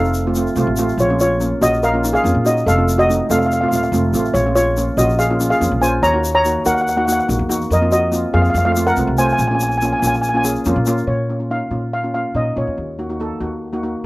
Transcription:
Already playing: upright bass F1, steel pan A3 C4 D#4 A4 F5
0.04 shaker
0.14 shaker
0.27 steel pan A3 C4 F4
0.35 steel pan A3 C4 F4, shaker
0.47 shaker
0.56 upright bass C2, steel pan A3 C4 F4, shaker
0.67 upright bass A1
0.77 steel pan A3 C4 F4, shaker
0.89 shaker
0.97 upright bass A#1, steel pan F4 C#5, shaker
1.10 steel pan A#3 C#4 F4
1.20 steel pan F4 C#5, shaker
1.40 steel pan A#3 C#4 F4, shaker
1.61 upright bass A#1, steel pan A#3 C#4 F4 F#4 D#5, shaker
1.74 shaker
1.83 steel pan A#4 F5, shaker
1.93 steel pan A#3 C#4 F4
2.04 steel pan A#3 C#4 D#4, shaker
2.13 steel pan G#4 F5, shaker
2.24 upright bass F2, steel pan A#3 C#4 F4, shaker
2.34 upright bass A#2
2.45 steel pan A#3 C#4 D#4 F#4 D#5, shaker
2.57 shaker
2.66 upright bass F1, steel pan A4 F5, shaker
2.77 steel pan A3 C4 F4
2.89 shaker
2.98 steel pan F#4 D#5, shaker
3.09 steel pan A3 C4 D#4, shaker
3.30 upright bass F1, steel pan A3 C4 F4 A4 F5, shaker
3.39 steel pan F5, shaker
3.46 steel pan F5
3.52 steel pan F5, shaker
3.61 steel pan A3 C4 F4 F5
3.68 upright bass D#1, steel pan F5, shaker
3.73 steel pan A3 C4 F4 F5
3.84 steel pan F5
3.92 upright bass F1, steel pan A3 C4 F4, shaker
4.13 upright bass A1, steel pan A3 C4 F4, shaker
4.25 shaker
4.34 upright bass A#1, steel pan F4 C#5, shaker
4.46 steel pan A#3 C#4 F4
4.55 steel pan F4 C#5, shaker
4.77 steel pan A#3 C#4 F4, shaker
4.97 upright bass A#1, steel pan A#3 C#4 F4 F#4 D#5, shaker
5.09 shaker
5.19 steel pan G#4 F5, shaker
5.30 steel pan A#3 C#4 F4
5.40 steel pan A#3 C#4 F4, shaker
5.50 steel pan G#4 F5, shaker
5.60 upright bass F2, steel pan A#3 C#4 F4, shaker
5.71 upright bass A#1
5.81 steel pan A#3 C#4 F4 C5 G#5, shaker
6.02 upright bass D#2, steel pan C#5 A#5, shaker
6.13 steel pan A#3 D#4 F#4
6.24 shaker
6.35 steel pan C#5 A#5
6.45 steel pan A#3 D#4 F#4, shaker
6.65 upright bass D#2, steel pan A#3 D#4 F#4 A#4 F#5, shaker
6.75 steel pan F#5, shaker
6.81 steel pan F#5
6.88 steel pan F#5, shaker
6.97 steel pan A#3 D#4 F#4 F#5
7.05 steel pan A#3 D#4 F#4 F#5, shaker
7.12 steel pan F#5
7.20 steel pan F#5
7.28 upright bass A#1, steel pan A#3 D#4 F#4, shaker
7.39 upright bass E2
7.49 steel pan A#3 D#4 F#4, shaker
7.61 shaker
7.70 upright bass F2, steel pan A#4 D#5, shaker
7.81 steel pan A#3 C4 F4
7.92 steel pan F#4 D#5, shaker
8.12 steel pan A#3 C4 F4, shaker
8.33 upright bass F2, steel pan A#3 C4 F4 G#4 F5
8.42 steel pan F5, shaker
8.50 steel pan F5
8.54 upright bass F2, steel pan F5, shaker
8.65 steel pan A3 C4 F4 F5
8.72 steel pan F5, shaker
8.77 steel pan A3 C4 F4
8.87 steel pan A#4 F#5, shaker
8.96 upright bass C2, steel pan A3 C4 F4, shaker
9.07 upright bass C2
9.18 steel pan A3 C4 F4 C5 G#5, shaker
9.26 steel pan G#5, shaker
9.33 steel pan G#5
9.39 upright bass A#1, steel pan G#5, shaker
9.48 steel pan A#3 C#4 F4 G#5
9.55 steel pan G#5
9.60 steel pan G#5, shaker
9.69 steel pan G#5, shaker
9.78 steel pan G#5, shaker
9.82 steel pan A#3 C#4 F4
9.93 steel pan G#5
10.00 upright bass A#1, steel pan A#3 C#4 F4 G#5, shaker
10.07 steel pan G#5
10.14 steel pan G#5, shaker
10.22 steel pan G#5, shaker
10.29 steel pan G#5
10.34 steel pan A#3 C#4 F4 G#5
10.44 steel pan A#3 C#4 G#4 G#5, shaker
10.55 shaker
10.65 upright bass F2, steel pan A#3 C#4 F4, shaker
10.76 upright bass A#2
10.86 steel pan A#3 C#4 F4, shaker
10.98 shaker
11.07 upright bass A#2, steel pan C#5
11.29 steel pan A#3 C#4 F4
11.40 steel pan A#3 C#4 F4
11.50 steel pan A#3 C#4 D#4 F5
11.71 upright bass A#2, steel pan A#3 C#4 F4
11.93 steel pan F5
12.03 steel pan A#3 C#4 F4
12.14 steel pan A#3 C#4 F4 F5
12.34 upright bass A#2, steel pan A#3 C#4 D#4 D#5
12.56 upright bass A#2, steel pan A#3 C#4 F4 C#5
12.67 upright bass E2
12.78 upright bass D#2
12.99 steel pan A#3 D#4 F#4
13.09 steel pan A#3 D#4 F#4
13.20 steel pan A#3 D#4 A4
13.40 upright bass D#2, steel pan A#3 D#4 F#4
13.73 steel pan A#3 D#4 F#4
13.83 steel pan A#3 D#4 F#4

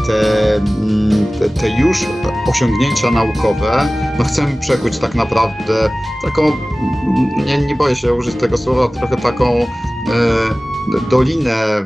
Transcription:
Already playing: picked electric bass A#1, horn section A#3 F4 D5, flute D6
0.20 picked electric bass A#1, grand piano D4 F4 A#4 C5, clean electric guitar D4 F4 A#4, snare, closed hi-hat, tambourine
0.28 grand piano D5
0.43 kick, closed hi-hat
0.55 picked electric bass D2, closed hi-hat
0.66 picked electric bass A#1, kick, closed hi-hat, tambourine
0.89 closed hi-hat
1.00 picked electric bass D2
1.10 picked electric bass D2, grand piano D4 F4 A#4 D5, clean electric guitar D4 F4 A#4, snare, closed hi-hat, tambourine
1.23 snare
1.33 picked electric bass D#1, closed hi-hat
1.44 picked electric bass E1, snare, closed hi-hat
1.55 picked electric bass F2, horn section G#3 F4 C5, grand piano C4 F4 G#4 C5, flute G#5, kick, closed hi-hat, tambourine
1.79 picked electric bass G#2, kick, closed hi-hat
2.01 grand piano C4 F4 G#4 C5, clean electric guitar F4 G#4 C5, snare, closed hi-hat, tambourine
2.12 muted picked electric bass stroke
2.23 picked electric bass G#2, flute A#5, kick, closed hi-hat
2.35 snare, closed hi-hat
2.45 kick, closed hi-hat, tambourine
2.68 picked electric bass A#2, flute C6, kick, closed hi-hat
2.90 picked electric bass G#2, grand piano C4 F4 G#4 D5, clean electric guitar F4 G#4 C5, snare, closed hi-hat, tambourine
3.03 snare
3.12 picked electric bass D2, flute G#5, kick, closed hi-hat
3.25 snare
3.35 picked electric bass D#2, horn section G3 D#4 A#4, grand piano A#3 D#4 G4 A#4, flute G5, kick, closed hi-hat, tambourine
3.58 kick, closed hi-hat
3.79 picked electric bass C2, clean electric guitar A#3 D#4 G4, grand piano A#3 D#4 G4 A#4, snare, closed hi-hat, tambourine
4.03 kick, closed hi-hat
4.12 picked electric bass D2, snare, closed hi-hat
4.25 picked electric bass A#1, kick, closed hi-hat, tambourine
4.47 closed hi-hat
4.57 picked electric bass D#2
4.68 picked electric bass D#2, grand piano A#3 D#4 G4 C5, clean electric guitar A#3 D#4 G4, snare, tambourine
4.81 snare
4.91 picked electric bass D#2, snare
5.03 picked electric bass E2, snare
5.13 picked electric bass F1, grand piano C4 F4 G#4, flute G#5, kick, crash
5.36 picked electric bass G#1, closed hi-hat
5.58 clean electric guitar F4 G#4 C5, snare, closed hi-hat
5.70 muted picked electric bass stroke
5.82 picked electric bass G#1, flute A#5, kick, closed hi-hat
6.04 flute C6, closed hi-hat
6.26 picked electric bass A#1, kick, closed hi-hat
6.47 picked electric bass G#1, grand piano C4 F4 G4, clean electric guitar F4 G#4 C5, snare, closed hi-hat
6.60 snare
6.69 picked electric bass E1, grand piano C4 F4 G#4, flute A5, kick, open hi-hat
6.92 picked electric bass F1, grand piano D#4 F4 A4, kick, closed hi-hat
7.16 closed hi-hat
7.38 picked electric bass F1, clean electric guitar D#4 A4 C5, snare, closed hi-hat
7.60 kick, closed hi-hat
7.71 picked electric bass A1, snare
7.82 picked electric bass F1, closed hi-hat
8.05 kick, closed hi-hat
8.14 picked electric bass A1
8.26 picked electric bass A1, grand piano D#4 F4 A4, clean electric guitar D#4 A4 C5, snare, closed hi-hat
8.40 snare
8.49 picked electric bass G#1, grand piano D#4 F4 A4, kick, open hi-hat
8.60 picked electric bass A1, snare
8.72 picked electric bass A#1, grand piano C4 D4 A#4, kick, closed hi-hat
8.94 picked electric bass D2, flute G5, closed hi-hat
9.17 clean electric guitar D4 F4 C5, flute G#5, snare, closed hi-hat
9.28 muted picked electric bass stroke
9.39 picked electric bass D2, kick, closed hi-hat
9.51 snare
9.61 picked electric bass F2, flute A#5, closed hi-hat
9.84 picked electric bass A#2, kick, closed hi-hat
10.06 picked electric bass A#1, grand piano C4 D4 A#4, clean electric guitar D4 F4 C5, flute D6, snare, closed hi-hat
10.28 picked electric bass F1, grand piano C4 D4 G#4, flute C#6, kick, closed hi-hat
10.49 picked electric bass F#1, grand piano A#3 F#4 G#4, kick, closed hi-hat
10.74 closed hi-hat
10.97 picked electric bass A#1, clean electric guitar C#4 G#4 A#4, snare, closed hi-hat
11.18 kick, closed hi-hat
11.31 picked electric bass F#1, snare
11.41 picked electric bass A#1, closed hi-hat

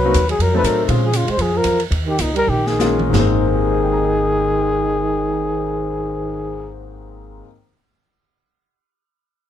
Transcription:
Already playing: upright bass C2, trombone F#3, trumpet B4
0.05 grand piano A#3 C4 D#4 F#4
0.14 upright bass D#2, kick, hi-hat pedal, ride
0.28 trombone F#3, trumpet G#4, ride
0.38 upright bass F2, trombone F#3, trumpet A#4, kick, ride
0.50 trombone F#3, grand piano A3 C4
0.55 grand piano D#4 A4, trumpet B4
0.61 upright bass A2, trombone F#3, trumpet A#4, kick, hi-hat pedal, ride
0.88 upright bass A#2, grand piano G#3 C4 C#4 F4, kick, ride
1.02 trombone F3, trumpet G#4
1.13 trombone C#3, trumpet F4, hi-hat pedal, ride
1.26 trombone G#3, muted upright bass stroke, ride
1.30 trumpet C5
1.38 upright bass F2, trombone F3, kick, ride
1.42 trumpet G#4
1.53 trombone F3
1.57 trumpet A#4
1.64 upright bass E2, cross-stick, hi-hat pedal, ride
1.80 ride
1.91 upright bass D#2, kick, ride
2.06 trombone D#3, trumpet G4
2.19 upright bass C#2, trombone A#2, trumpet D#4, hi-hat pedal, ride
2.33 trombone G3, trumpet A#4, ride
2.47 upright bass A#1, trombone D#3, trumpet G4
2.66 trombone D#3, trumpet G#4, snare
2.79 grand piano G#3 A#3 C#4 F4, snare, hi-hat pedal
2.99 mid tom
3.08 grand piano G#2 D#3
3.13 upright bass G#1, trombone D#3, grand piano G#3 A#3, trumpet G#4, snare, floor tom, splash
3.19 grand piano C4
3.47 grand piano D#4
3.54 grand piano G4
3.63 grand piano A#4
3.72 grand piano D#5
3.82 grand piano G5
3.93 grand piano A#5
4.04 grand piano D#6

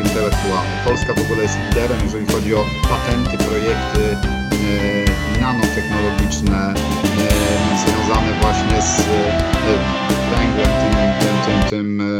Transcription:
0.03 picked electric bass B1, overdriven electric guitar B2 F#3, lead electric guitar E5, snare, open hi-hat
0.31 picked electric bass G1, overdriven electric guitar G2 D3 G3, lead electric guitar G5, kick, crash
0.59 picked electric bass G1, overdriven electric guitar G2 D3 G3
0.88 overdriven electric guitar G2 D3, lead electric guitar A5, kick
1.02 kick
1.16 picked electric bass G1, overdriven electric guitar G2 D3, snare, open hi-hat
1.44 picked electric bass G1, overdriven electric guitar G2 D3 G3
1.71 picked electric bass D2, overdriven electric guitar D3 A3 D4, kick, open hi-hat
2.00 overdriven electric guitar D3 A3, kick
2.27 picked electric bass D2, overdriven electric guitar D3 A3, snare, open hi-hat
2.56 picked electric bass B1, overdriven electric guitar D3 A3, lead electric guitar C5
2.83 picked electric bass C2, overdriven electric guitar C3 G3 C4, lead electric guitar D5, kick, open hi-hat
3.11 picked electric bass C2, overdriven electric guitar C3 G3, kick
3.25 lead electric guitar E5, kick
3.39 picked electric bass C2, overdriven electric guitar C3 G3, snare, open hi-hat
3.67 picked electric bass C2, overdriven electric guitar C3 G3 C4, lead electric guitar F#5
3.95 picked electric bass C2, overdriven electric guitar C3 G3, kick, open hi-hat
4.23 picked electric bass C2, overdriven electric guitar C3 G3, lead electric guitar G5, kick
4.51 picked electric bass C2, overdriven electric guitar C3 G3, lead electric guitar C6, snare, open hi-hat
4.79 overdriven electric guitar C3 G3, lead electric guitar B5
5.06 picked electric bass D2, overdriven electric guitar D3 A3 D4, kick, open hi-hat
5.35 overdriven electric guitar D3 A3, lead electric guitar A5, kick
5.62 picked electric bass D2, overdriven electric guitar D3 A3, snare, open hi-hat
5.91 picked electric bass D2, overdriven electric guitar D3 A3 D4
6.18 picked electric bass D2, overdriven electric guitar D3 A3, kick, open hi-hat
6.47 overdriven electric guitar D3 A3, kick
6.75 picked electric bass D2, overdriven electric guitar D3 A3, lead electric guitar C4, snare
6.90 snare
7.03 picked electric bass F#2, overdriven electric guitar D3 A3, lead electric guitar D4, snare
7.17 snare
7.30 picked electric bass E1, overdriven electric guitar E2 B2 E3 G3 B3 E4, kick, crash
7.58 overdriven electric guitar E2 B2 E3 G3 B3 E4
7.72 lead electric guitar A4, snare
7.86 picked electric bass E1, overdriven electric guitar E2 B2 E3 G3 B3 E4, snare, crash
8.14 picked electric bass E1, overdriven electric guitar E2 B2 E3 G3 B3 E4, lead electric guitar G4, kick
8.42 picked electric bass E1, overdriven electric guitar E2 B2 E3 G3 B3 E4, lead electric guitar F#4, kick, crash
8.70 picked electric bass E1, overdriven electric guitar E2 B2 E3 G3 B3 E4, kick
8.84 lead electric guitar F#4
8.95 picked electric bass E2, overdriven electric guitar E2 B2 G3 B3 E4, lead electric guitar G4, snare, crash
9.00 overdriven electric guitar E3
9.26 picked electric bass E1, overdriven electric guitar E2 B2 E3 G3 B3 E4, lead electric guitar E4
9.40 kick
9.53 picked electric bass C2, overdriven electric guitar C3 G3 C4 E4, lead electric guitar D4, kick, crash
9.81 overdriven electric guitar C3 G3 C4 E4
9.95 lead electric guitar D4
10.09 picked electric bass C2, overdriven electric guitar C3 G3 C4 E4, snare, crash
10.36 picked electric bass C2, overdriven electric guitar C3 G3 C4 E4, lead electric guitar C4, kick
10.58 lead electric guitar D4
10.64 picked electric bass C2, overdriven electric guitar C3 G3 C4 E4, lead electric guitar E4, kick, crash
10.91 picked electric bass C2, overdriven electric guitar C3 G3 C4 E4, kick
11.19 overdriven electric guitar C3 G3 C4 E4, picked electric bass C3, lead electric guitar C4, snare, crash
11.48 picked electric bass A1, overdriven electric guitar C3 G3 C4 E4, lead electric guitar D4
11.62 kick

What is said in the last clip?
intelektualny. Polska w ogóle jest liderem, jeżeli chodzi o patenty, projekty e, nanotechnologiczne e, związane właśnie z węglem, tym, tym, tym, tym